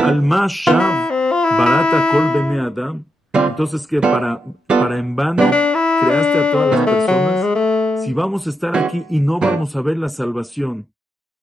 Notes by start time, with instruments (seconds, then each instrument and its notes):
0.00 hollow-body jazz guitar A4
0.67 hollow-body jazz guitar F3 B3 E4 A4, tenor saxophone F4
0.79 tenor saxophone E4
1.10 tenor saxophone C4
1.32 tenor saxophone F4
1.44 tenor saxophone E4
1.66 tenor saxophone E4
3.34 hollow-body jazz guitar D3 G3 C4 F4
4.03 hollow-body jazz guitar G3 B3 F4 A4
4.70 hollow-body jazz guitar G3 B3 F4 A4
5.38 hollow-body jazz guitar C3 E3 B3 D4, tenor saxophone D4
5.52 tenor saxophone D4
5.75 tenor saxophone E4
6.10 tenor saxophone D4
6.55 tenor saxophone C4
6.72 hollow-body jazz guitar B2 D#3 A3 C#4
6.77 tenor saxophone B3
6.87 tenor saxophone A3
7.08 tenor saxophone F#3
7.42 tenor saxophone G#3
7.55 tenor saxophone A3
8.74 hollow-body jazz guitar E3 G#3 C#4 F#4
9.41 hollow-body jazz guitar G2 F3 A#3 D4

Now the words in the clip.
Al shav barata kol bene adam. Entonces, que para, para en vano creaste a todas las personas, si vamos a estar aquí y no vamos a ver la salvación,